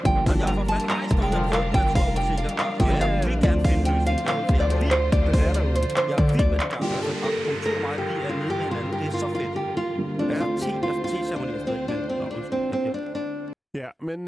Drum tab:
HH |x-----o-----x-----x--x--x-----x-----x-----x-----|x-----o-----x-----x--x--x-----x-----x-----x-----|x-----o-----x-----x--x--x-----x-----x-----x-----|x-----o-----x-----x-x-x-x-----x--x--x-----x-----|
CP |------------------------x-----------------x-----|------------------------x-----------------------|------------------------x-----------------x-----|------------------------x-----------------x--x--|
BD |o-----o-----------------------o-----------------|o-----o-----------------------o-----------------|o-----o-----------------------o-----------------|o-----o-----------------------o-----o-----------|

HH |------------------------------------------------|------------------------------------------------|------------------------------------------------|------------------------------------------------|
CP |------------------------------------------------|------------------------------------------------|------------------------------------------------|------------------------------------------------|
BD |------------------------------------------------|------------------------------------------------|------------------------------------------------|------------------------------------------------|